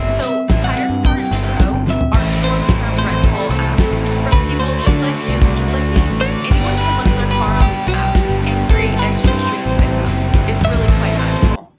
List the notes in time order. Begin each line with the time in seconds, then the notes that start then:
Already playing: G1 G3 C4 E4 E5
0.09 muted overdriven electric guitar stroke
0.21 G3 C4 E5, closed hi-hat
0.48 A1 G3 C4 E4, muted overdriven electric guitar stroke, kick, snare
0.62 G3 C4 E4 G4 F#5
0.76 G3 C4 E4 G4, closed hi-hat
0.90 G2
1.03 G3 C4 G5, muted overdriven electric guitar stroke, kick
1.17 G3 C4 E4 G4
1.31 G1 G3 C4 E4, closed hi-hat
1.43 G3 C4 E4 G4
1.59 G3 C4, kick, snare
1.70 G1, muted overdriven electric guitar stroke
1.86 G3 C4 E5, snare
2.01 floor tom
2.13 A1 A2 E3 A3 C4 E4, kick, crash
2.41 A2 E3 A3 C4 E4 C5, open hi-hat
2.68 A1 A2 E3 A3 C4 E4, kick, snare
2.95 A2 E3 A3 C4 E4 C5, open hi-hat
3.10 A1
3.23 A2 E3 A3 C4 E4 A4, kick
3.50 C2 A2 E3 A3 C4 E4 A4, open hi-hat
3.77 A2 E3 A3 C4 E4, kick, snare
3.91 A1
4.05 A2 E3 A3 C4 E4, open hi-hat
4.32 D2 D3 A3 D4 F#4 B4, kick
4.59 D3 A3 D4 F#4 C5, open hi-hat
4.87 D3 A3 D4 F#4 D5, kick, snare
5.14 D3 A3 D4 F#4, open hi-hat
5.29 C2
5.42 D3 A3 D4 F#4, kick
5.68 D2 D3 A3 D4 F#4, open hi-hat
5.96 D3 A3 D4 F#4, kick, snare
6.10 A1
6.21 D3 A3 D4 D5, open hi-hat
6.26 F#4
6.51 G1 G2 D3 G3 B3 D4 G4, kick, crash
6.78 G2 D3 G3 B3 D4 G4 B4, open hi-hat
7.06 G1 G2 D3 G3 B3 D4 G4, kick, snare
7.31 G2 D3 G3 B3 B4, open hi-hat
7.35 D4 G4
7.46 G1
7.60 G2 D3 G3 B3 D4 G4, kick
7.87 B1 G2 D3 G3 B3 D4 G4, open hi-hat
8.15 G2 D3 G3 B3 D4 G4, kick, snare
8.29 G1
8.42 G2 D3 G3 B3 D4 G4, open hi-hat
8.69 G1 G3 C4 E4 G4 A4, kick
8.97 G3 C4 E4 G4 B4, open hi-hat
9.24 G2 G3 C4 E4 G4 C5, kick, snare
9.52 G3 C4 E4 G4, open hi-hat
9.66 A1
9.79 G3 C4 E4 G4, kick
10.06 F#1 G3 C4 E4 G4, open hi-hat
10.33 G1 G3 C4 E4 G4, kick, snare
10.61 A1 G3 C4 E4 G4 E5, mid tom
10.74 floor tom
10.88 A1 A2 E3 A3 C4 E4 A4, kick, crash
11.15 A2 E3 A3 C4 E4 A4, open hi-hat
11.19 C5
11.41 A1 A2 E3 A3 C4 E4, kick, snare
11.46 A4